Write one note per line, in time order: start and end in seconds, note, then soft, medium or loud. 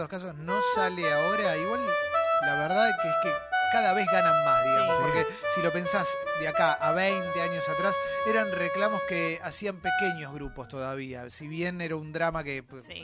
0.48 0.73 B4 medium
0.75 0.87 A4 medium
1.02 1.41 D5 medium
1.44 1.86 C#5 medium
1.87 2.14 D5 medium
2.14 2.39 E5 medium
2.43 2.67 G5 medium
2.69 2.94 F#5 medium
2.98 3.22 E5 medium
3.25 3.36 D5 medium
3.52 4.02 F#5 medium
4.07 4.91 E5 medium
4.88 5.16 B4 medium
5.16 5.28 A4 medium
5.43 5.82 D5 medium
5.85 6.23 C#5 medium
6.26 6.51 D5 medium
6.54 6.68 E5 medium
6.68 6.74 F#5 medium
6.81 6.93 E5 medium
7.09 9.27 C#5 medium
9.85 10.11 F#5 medium